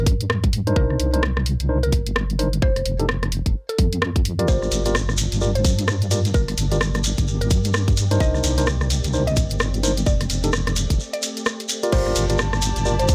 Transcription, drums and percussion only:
0.06 kick, open hi-hat
0.21 closed hi-hat
0.30 cross-stick
0.44 kick, closed hi-hat
0.53 open hi-hat
0.67 closed hi-hat
0.76 kick
0.90 cross-stick
1.00 open hi-hat
1.14 closed hi-hat
1.23 cross-stick
1.37 cross-stick
1.46 open hi-hat
1.60 closed hi-hat
1.83 closed hi-hat
1.92 kick, open hi-hat
2.06 closed hi-hat
2.16 cross-stick
2.30 closed hi-hat
2.39 open hi-hat
2.53 closed hi-hat
2.62 kick
2.76 cross-stick, open hi-hat
2.86 open hi-hat
2.99 closed hi-hat
3.09 cross-stick
3.23 cross-stick, closed hi-hat
3.32 open hi-hat
3.46 kick, closed hi-hat
3.69 closed hi-hat
3.78 kick, open hi-hat
3.93 closed hi-hat
4.02 cross-stick
4.16 kick, closed hi-hat
4.25 open hi-hat
4.39 closed hi-hat
4.48 kick, shekere
4.62 cross-stick, shekere
4.72 open hi-hat, shekere
4.85 closed hi-hat, shekere
4.95 cross-stick, shekere
5.09 cross-stick, shekere
5.17 open hi-hat, shekere
5.32 closed hi-hat, shekere
5.41 shekere
5.55 closed hi-hat, shekere
5.65 kick, open hi-hat, shekere
5.79 closed hi-hat, shekere
5.88 cross-stick, shekere
6.01 closed hi-hat, shekere
6.11 open hi-hat, shekere
6.25 closed hi-hat, shekere
6.34 kick, shekere
6.48 cross-stick, open hi-hat, shekere
6.58 open hi-hat, shekere
6.72 closed hi-hat, shekere
6.81 cross-stick, shekere
6.94 cross-stick, closed hi-hat, shekere
7.04 open hi-hat, shekere
7.18 kick, closed hi-hat, shekere
7.27 shekere
7.41 closed hi-hat, shekere
7.51 kick, open hi-hat, shekere
7.64 closed hi-hat, shekere
7.74 cross-stick, shekere
7.88 kick, closed hi-hat, shekere
7.97 open hi-hat, shekere
8.11 closed hi-hat, shekere
8.20 kick, shekere
8.34 cross-stick, shekere
8.44 open hi-hat, shekere
8.58 closed hi-hat, shekere
8.67 cross-stick, shekere
8.81 cross-stick, shekere
8.90 open hi-hat, shekere
9.04 closed hi-hat, shekere
9.13 shekere
9.27 closed hi-hat, shekere
9.37 kick, open hi-hat, shekere
9.50 closed hi-hat, shekere
9.60 cross-stick, shekere
9.74 closed hi-hat, shekere
9.83 open hi-hat, shekere
9.97 closed hi-hat, shekere
10.06 kick, shekere
10.21 cross-stick, open hi-hat, shekere
10.30 open hi-hat, shekere
10.43 closed hi-hat, shekere
10.53 cross-stick, shekere
10.67 cross-stick, closed hi-hat, shekere
10.76 open hi-hat, shekere
10.90 kick, closed hi-hat, shekere
11.00 shekere
11.13 closed hi-hat, shekere
11.22 open hi-hat, shekere
11.37 closed hi-hat, shekere
11.46 cross-stick, shekere
11.60 closed hi-hat, shekere
11.69 open hi-hat, shekere
11.83 closed hi-hat, shekere
11.92 kick, crash, shekere
12.06 cross-stick, shekere
12.15 open hi-hat, shekere
12.29 closed hi-hat, shekere
12.38 cross-stick, shekere
12.53 cross-stick, shekere
12.62 open hi-hat, shekere
12.76 closed hi-hat, shekere
12.85 shekere
12.99 closed hi-hat, shekere
13.08 kick, open hi-hat, shekere

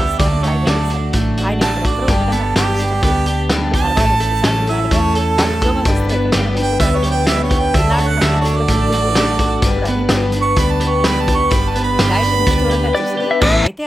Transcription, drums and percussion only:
0.20 kick, closed hi-hat
0.44 closed hi-hat
0.67 snare, closed hi-hat
0.90 closed hi-hat
1.13 kick, closed hi-hat
1.37 closed hi-hat
1.61 snare, closed hi-hat
1.85 kick, closed hi-hat
2.08 kick, closed hi-hat
2.32 closed hi-hat
2.56 snare, closed hi-hat
2.80 closed hi-hat
3.02 kick, closed hi-hat
3.26 closed hi-hat
3.50 snare, closed hi-hat
3.74 kick, closed hi-hat
3.97 kick, closed hi-hat
4.20 closed hi-hat
4.44 snare, closed hi-hat
4.67 closed hi-hat
4.91 kick, closed hi-hat
5.15 closed hi-hat
5.38 snare, closed hi-hat
5.62 kick, closed hi-hat
5.85 kick, closed hi-hat
6.09 closed hi-hat
6.32 snare, closed hi-hat
6.56 closed hi-hat
6.80 kick, closed hi-hat
7.04 closed hi-hat
7.27 snare, closed hi-hat
7.51 kick, closed hi-hat
7.74 kick, closed hi-hat
7.98 closed hi-hat
8.21 snare, closed hi-hat
8.45 closed hi-hat
8.68 kick, closed hi-hat
8.92 closed hi-hat
9.15 snare, closed hi-hat
9.39 kick, closed hi-hat
9.62 kick, closed hi-hat
9.85 closed hi-hat
10.09 snare, closed hi-hat
10.32 closed hi-hat
10.56 kick, closed hi-hat
10.81 closed hi-hat
11.04 snare, closed hi-hat
11.28 kick, closed hi-hat
11.51 kick, closed hi-hat
11.76 closed hi-hat
11.99 snare, closed hi-hat
12.23 closed hi-hat
12.47 kick, closed hi-hat
12.71 closed hi-hat
13.41 kick, crash

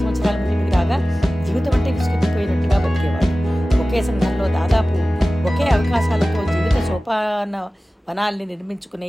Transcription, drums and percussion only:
0.24 snare, closed hi-hat
0.73 kick, closed hi-hat
1.23 kick, snare, closed hi-hat
1.72 kick, closed hi-hat
2.22 snare, closed hi-hat
2.61 snare
2.72 kick, closed hi-hat
3.22 kick, snare, closed hi-hat
3.71 kick, closed hi-hat
4.21 snare, closed hi-hat
4.71 kick, closed hi-hat
5.21 kick, snare, closed hi-hat
5.71 kick, closed hi-hat
6.21 snare, closed hi-hat
6.71 kick, crash

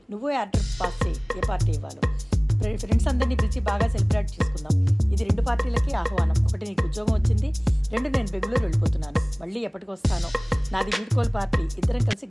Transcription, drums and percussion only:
0.54 kick, crash, shaker
0.71 shaker
0.84 cross-stick, shaker
1.01 kick, cross-stick, shaker
1.14 shaker
1.30 cross-stick, shaker
1.43 cross-stick, shaker
1.60 mid tom, shaker
1.73 shaker
1.90 shaker
2.03 kick, cross-stick, shaker
2.20 shaker
2.32 kick, shaker
2.50 mid tom, shaker
2.63 shaker
2.80 shaker
2.92 kick, shaker
3.09 shaker
3.22 cross-stick, shaker
3.39 kick, cross-stick, shaker
3.52 shaker
3.68 cross-stick, shaker
3.80 kick, cross-stick, shaker
3.98 mid tom, shaker
4.11 kick, shaker
4.28 shaker
4.40 kick, cross-stick, shaker
4.57 shaker
4.70 shaker
4.87 mid tom, shaker
5.00 shaker
5.17 shaker
5.29 kick, shaker
5.47 shaker
5.59 cross-stick, shaker
5.76 kick, cross-stick, shaker
5.89 shaker
6.06 cross-stick, shaker
6.18 cross-stick, shaker
6.35 mid tom, shaker
6.48 shaker
6.65 shaker
6.78 kick, cross-stick, shaker
6.95 shaker
7.08 kick, shaker
7.25 mid tom, shaker
7.38 shaker
7.55 shaker
7.67 kick, shaker
7.84 shaker
7.97 cross-stick, shaker
8.14 kick, cross-stick, shaker
8.27 shaker
8.43 cross-stick, shaker
8.56 kick, cross-stick, shaker
8.73 mid tom, shaker
8.86 kick, shaker
9.03 shaker
9.16 kick, cross-stick, open hi-hat, shaker
9.32 shaker
10.05 kick, crash, shaker
10.22 shaker
10.35 cross-stick, shaker
10.52 kick, cross-stick, shaker
10.65 shaker
10.81 cross-stick, shaker
10.93 cross-stick, clap, shaker
11.11 mid tom, shaker
11.24 shaker
11.41 shaker
11.53 kick, cross-stick, shaker
11.70 shaker
11.83 kick, shaker
12.00 mid tom, shaker

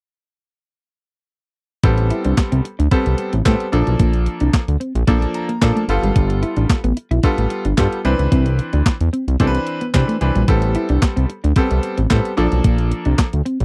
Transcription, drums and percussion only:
1.83 kick, closed hi-hat
1.98 closed hi-hat
2.10 closed hi-hat
2.25 closed hi-hat
2.38 kick, snare, clap, closed hi-hat
2.52 closed hi-hat
2.65 closed hi-hat
2.80 closed hi-hat
2.91 kick, closed hi-hat
3.06 closed hi-hat
3.18 closed hi-hat
3.33 closed hi-hat
3.46 kick, snare, clap, closed hi-hat
3.60 closed hi-hat
3.73 closed hi-hat
3.87 closed hi-hat
3.99 kick, closed hi-hat
4.13 closed hi-hat
4.26 closed hi-hat
4.40 closed hi-hat
4.54 kick, snare, clap, closed hi-hat
4.68 closed hi-hat
4.81 closed hi-hat
4.95 closed hi-hat
5.07 kick, closed hi-hat
5.22 closed hi-hat
5.34 closed hi-hat
5.49 closed hi-hat
5.62 kick, snare, clap, closed hi-hat
5.77 closed hi-hat
5.89 closed hi-hat
6.03 closed hi-hat
6.16 kick, closed hi-hat
6.30 closed hi-hat
6.43 closed hi-hat
6.57 closed hi-hat
6.70 kick, snare, clap, closed hi-hat
6.84 closed hi-hat
6.97 closed hi-hat
7.11 closed hi-hat
7.23 kick, closed hi-hat
7.38 closed hi-hat
7.50 closed hi-hat
7.65 closed hi-hat
7.78 kick, snare, clap, closed hi-hat
7.93 closed hi-hat
8.05 closed hi-hat
8.19 closed hi-hat
8.32 kick, closed hi-hat
8.46 closed hi-hat
8.59 closed hi-hat
8.73 closed hi-hat
8.86 kick, snare, clap, closed hi-hat
9.01 closed hi-hat
9.14 closed hi-hat
9.28 closed hi-hat
9.40 kick, closed hi-hat
9.55 closed hi-hat
9.67 closed hi-hat
9.81 closed hi-hat
9.94 kick, snare, clap, closed hi-hat
10.09 closed hi-hat
10.21 closed hi-hat
10.36 closed hi-hat
10.48 kick, closed hi-hat
10.62 closed hi-hat
10.75 closed hi-hat
10.89 closed hi-hat
11.02 kick, snare, clap, closed hi-hat
11.17 closed hi-hat
11.30 closed hi-hat
11.44 closed hi-hat
11.56 kick, closed hi-hat
11.71 closed hi-hat
11.83 closed hi-hat
11.98 closed hi-hat
12.10 kick, snare, clap, closed hi-hat
12.25 closed hi-hat
12.38 closed hi-hat
12.52 closed hi-hat
12.64 kick, closed hi-hat
12.78 closed hi-hat
12.92 closed hi-hat
13.05 closed hi-hat
13.18 kick, snare, clap, closed hi-hat
13.33 closed hi-hat
13.46 closed hi-hat
13.60 closed hi-hat

